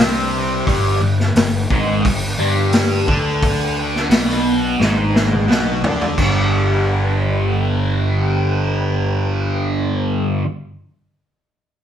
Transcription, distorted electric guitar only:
0.00 0.65 C3 medium
0.00 0.65 C4 loud
0.65 0.99 G2 loud
0.65 1.00 G3 loud
1.01 1.28 G2 medium
1.36 1.63 G2 medium
1.70 2.03 G#2 medium
1.70 2.04 G#3 loud
2.04 2.32 G2 medium
2.38 3.06 G2 medium
2.38 3.06 G3 medium
3.07 4.09 D3 loud
3.07 4.09 D4 loud
4.09 4.78 B2 medium
4.09 4.78 B3 medium
4.80 5.47 G#2 medium
4.80 5.48 G#3 loud
5.47 5.81 B2 medium
5.47 5.82 B3 medium
5.83 6.17 D3 medium
5.83 6.16 D4 loud
6.18 10.43 G2 loud
6.18 10.44 D3 medium
6.22 10.45 G3 loud

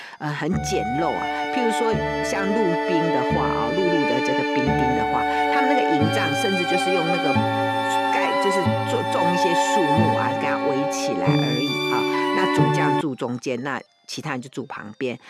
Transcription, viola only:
0.99 2.37 D4 soft
2.40 3.73 D4 soft
3.76 5.09 D4 soft
5.11 5.99 D4 soft
6.01 6.45 C#4 soft
6.46 7.76 C#4 soft
7.79 9.07 C#4 soft
9.08 10.37 C#4 soft
10.39 11.26 C#4 soft
11.70 12.99 D4 soft

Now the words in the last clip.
呃，很简陋啊。譬如说像陆兵的话啊，陆路的这个兵丁的话，他们那个营帐甚至就是用那个盖，就是种种一些树木啊，给它围起来而已啊。那主将住中间，那其他人就住旁边。